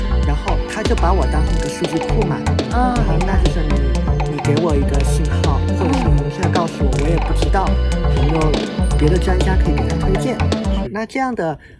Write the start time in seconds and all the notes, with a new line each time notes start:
Already playing: A4 A5
0.11 B1 A3 D4 B4
0.23 kick, closed hi-hat
0.48 F#1, finger snap, percussion blips
0.73 closed hi-hat
0.85 kick, snare
0.98 B1, finger snap, closed hi-hat
1.22 closed hi-hat
1.35 B1
1.47 F#1, closed hi-hat
1.50 closed hi-hat
1.53 closed hi-hat
1.57 closed hi-hat
1.60 closed hi-hat
1.63 closed hi-hat
1.66 closed hi-hat
1.69 closed hi-hat
1.84 snare, closed hi-hat, percussion blips
1.91 closed hi-hat, percussion blips
1.97 closed hi-hat
2.01 closed hi-hat, percussion blips
2.09 F1 D3 G3 F4 C5, finger snap
2.22 D3, closed hi-hat, percussion blips
2.46 F2 D3, finger snap, closed hi-hat, percussion blips
2.59 A3, snare
2.71 kick, closed hi-hat
2.84 G3
2.96 F1 D3, finger snap, closed hi-hat
3.08 D3
3.21 closed hi-hat, percussion blips
3.33 F1, kick
3.46 D3, snare, closed hi-hat
3.70 A#1 G3, finger snap
3.77 closed hi-hat
3.95 C2 F3, finger snap, closed hi-hat
4.07 A#1 D3 F3 D4 A#4, kick
4.20 D3, percussion blips
4.26 closed hi-hat
4.38 percussion blips
4.45 A#2 D3, finger snap, closed hi-hat
4.57 A3, snare
4.69 kick, closed hi-hat
4.76 kick
4.82 G3, kick
4.88 kick
4.94 A#1 D3, closed hi-hat
5.00 finger snap
5.07 D3
5.25 closed hi-hat
5.31 F2
5.44 F2 D3, finger snap, kick, snare, closed hi-hat
5.69 G3, closed hi-hat
5.81 percussion blips
5.85 percussion blips
5.89 percussion blips
5.93 F1 F3, finger snap, closed hi-hat, percussion blips
5.97 percussion blips
6.02 percussion blips
6.06 G1 D3 G3 F4 B4, kick
6.18 D3, closed hi-hat
6.43 G2 D3, finger snap, closed hi-hat, percussion blips
6.55 A3, snare
6.68 closed hi-hat
6.80 G3, kick
6.92 G1 D3, closed hi-hat
6.96 finger snap, closed hi-hat
6.99 closed hi-hat
7.02 D3, closed hi-hat
7.05 closed hi-hat
7.11 closed hi-hat
7.14 closed hi-hat, percussion blips
7.22 percussion blips
7.26 G1, percussion blips
7.42 D3, kick, snare, closed hi-hat
7.67 B1 G3, finger snap, closed hi-hat
7.92 F1 F3, finger snap, closed hi-hat
8.04 B1 D3 A3 D4
8.17 D3, kick, closed hi-hat, percussion blips
8.23 percussion blips
8.29 percussion blips
8.35 percussion blips
8.41 F#1 D3, finger snap, closed hi-hat
8.54 A3, snare, percussion blips
8.57 snare
8.60 snare
8.63 snare, closed hi-hat
8.79 F#3, kick
8.91 B1 D3, finger snap, closed hi-hat
8.99 finger snap
9.03 D3
9.08 finger snap
9.16 closed hi-hat
9.28 B1 F#3
9.41 D3, finger snap, snare, closed hi-hat
9.53 kick
9.65 D3, closed hi-hat
9.78 D2 A2, percussion blips
9.90 E3, finger snap, closed hi-hat
10.02 F1 D3 G3 F4 C5
10.15 D3, closed hi-hat, percussion blips
10.40 F2 D3, finger snap, percussion blips
10.52 A3, snare, closed hi-hat
10.64 G3, kick, closed hi-hat
10.77 G3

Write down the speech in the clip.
然后他就把我当成一个数据库嘛，嗯，然后那就是你。你给我一个信号，或者说你明确的告诉我，我也不知道有没有别的专家可以给他推荐。是，那这样的